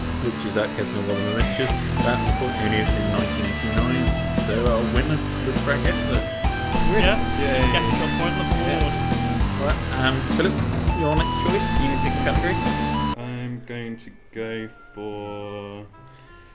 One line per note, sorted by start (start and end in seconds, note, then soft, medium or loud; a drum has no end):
0.00 0.20 E1 medium
0.00 0.21 E2 medium
0.00 0.22 B2 loud
0.00 0.22 E3 loud
0.22 0.80 D3 medium
0.22 0.81 A3 loud
0.22 0.81 D4 loud
0.81 1.39 B2 loud
0.81 1.40 F#3 medium
0.81 1.40 B3 loud
1.10 1.39 D5 medium
1.40 1.71 E5 loud
1.40 kick loud
1.40 crash loud
1.40 crash medium
1.68 1.98 E1 medium
1.68 1.98 E2 medium
1.68 1.99 B2 loud
1.68 1.99 E3 loud
1.68 1.76 G5 loud
1.68 kick loud
1.68 crash medium
1.97 2.27 A1 loud
1.97 2.28 A2 loud
1.97 2.28 E3 loud
1.97 2.29 A3 loud
1.97 2.27 A5 loud
1.97 snare loud
1.97 crash medium
2.27 2.84 E1 loud
2.27 2.87 E2 loud
2.27 2.88 B2 loud
2.27 2.88 E3 loud
2.27 2.90 G5 loud
2.27 kick loud
2.27 crash medium
2.58 crash medium
2.86 3.16 A1 loud
2.86 3.17 A2 loud
2.86 3.18 E3 medium
2.86 3.17 E5 loud
2.86 kick loud
2.86 crash medium
2.90 3.18 A3 loud
3.17 3.73 D2 loud
3.17 3.77 D3 medium
3.17 3.77 A3 loud
3.17 3.77 D4 loud
3.17 3.45 D5 medium
3.17 snare loud
3.17 crash medium
3.45 4.61 E5 medium
3.45 crash medium
3.77 4.05 E2 loud
3.77 4.06 E3 medium
3.77 4.07 B3 loud
3.77 4.07 E4 loud
3.77 kick loud
3.77 crash medium
4.07 4.63 E1 medium
4.07 4.66 E2 loud
4.07 4.66 B2 loud
4.07 4.66 E3 loud
4.07 kick loud
4.07 crash medium
4.37 snare loud
4.37 crash loud
4.66 4.94 D2 loud
4.66 4.95 D3 medium
4.66 4.95 A3 medium
4.66 4.96 D4 loud
4.66 kick loud
4.66 crash medium
4.96 5.51 G1 loud
4.96 5.54 G2 medium
4.96 5.55 D3 loud
4.96 5.55 G3 loud
4.96 kick loud
4.96 crash medium
5.25 crash medium
5.55 5.83 B1 loud
5.55 5.85 B2 loud
5.55 5.85 F#3 loud
5.55 5.85 B3 loud
5.55 snare loud
5.55 crash loud
5.85 6.13 E1 medium
5.85 6.14 E2 loud
5.85 6.14 B2 loud
5.85 6.15 E3 loud
5.85 6.14 D5 medium
5.85 kick loud
5.85 crash medium
6.14 6.45 E5 loud
6.14 kick loud
6.14 crash medium
6.44 6.72 E1 loud
6.44 6.73 E2 medium
6.44 6.73 B2 loud
6.44 6.74 E3 loud
6.44 6.73 G5 medium
6.44 kick loud
6.44 crash medium
6.73 7.02 A1 loud
6.73 7.03 A2 loud
6.73 7.03 E3 loud
6.73 7.03 A3 loud
6.73 7.02 A5 loud
6.73 snare loud
6.73 crash medium
7.03 7.59 E1 loud
7.03 7.62 E2 medium
7.03 7.61 B2 loud
7.03 7.61 E3 loud
7.03 7.64 G5 loud
7.03 kick loud
7.03 crash medium
7.33 crash medium
7.61 7.90 A1 loud
7.61 7.91 A2 medium
7.61 7.91 E3 loud
7.61 7.91 A3 loud
7.61 7.92 B5 loud
7.61 kick loud
7.61 crash medium
7.91 8.48 D2 loud
7.91 8.50 D3 medium
7.91 8.51 A3 loud
7.91 8.51 D4 loud
7.91 8.20 A5 loud
7.91 snare loud
7.91 crash medium
8.20 9.35 G5 medium
8.20 crash medium
8.51 8.79 E2 loud
8.51 8.80 E3 loud
8.51 8.80 B3 loud
8.51 8.80 E4 loud
8.51 kick loud
8.51 crash medium
8.81 9.36 E1 medium
8.81 9.39 E2 medium
8.81 9.39 B2 loud
8.81 9.40 E3 loud
8.81 kick loud
8.81 crash medium
9.11 snare loud
9.11 crash loud
9.39 9.68 G1 loud
9.39 9.68 G2 medium
9.39 9.69 D3 medium
9.39 9.69 G3 loud
9.39 kick loud
9.39 crash medium
9.69 10.25 E1 loud
9.69 10.27 E2 medium
9.69 10.28 B2 loud
9.69 10.28 E3 loud
9.69 kick loud
9.69 crash medium
10.00 crash medium
10.28 10.57 D2 loud
10.28 10.57 D3 loud
10.28 10.58 A3 loud
10.28 10.58 D4 loud
10.28 snare medium
10.44 high tom medium
10.57 10.86 E1 loud
10.57 10.87 E2 loud
10.57 10.87 B2 medium
10.57 10.87 E3 loud
10.57 mid tom medium
10.73 floor tom loud
10.88 11.19 A5 loud
10.88 kick loud
10.88 crash medium
11.16 11.45 E1 medium
11.16 11.46 E2 loud
11.16 11.46 B2 loud
11.16 11.46 E3 loud
11.16 11.49 B5 loud
11.16 kick loud
11.16 crash medium
11.46 11.75 A1 loud
11.46 11.75 A2 medium
11.46 11.76 E3 loud
11.46 11.76 A3 loud
11.46 12.07 A5 loud
11.46 snare loud
11.46 crash medium
11.76 12.32 E1 loud
11.76 12.35 E2 loud
11.76 12.34 B2 loud
11.76 12.34 E3 loud
11.76 kick loud
11.76 crash medium
12.06 12.51 G5 loud
12.06 crash medium
12.34 12.63 A1 loud
12.34 12.63 A2 medium
12.34 12.64 E3 medium
12.34 12.64 A3 loud
12.34 kick loud
12.34 crash medium
12.51 12.97 A5 loud
12.63 13.14 D2 loud
12.63 13.14 D3 loud
12.63 13.14 A3 medium
12.63 13.14 D4 loud
12.63 snare loud
12.63 crash medium
12.94 13.14 B5 loud
12.94 crash medium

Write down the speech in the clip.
which is at Chessington World of Adventures. That unfortunately only opened in 1989. So uh, a win, win for our guest there. Yes, Yeah, yeah, yeah, guest yeah. got a point on the board. Yeah. All right, and Philip, your next choice. You can pick a category. I'm going to go for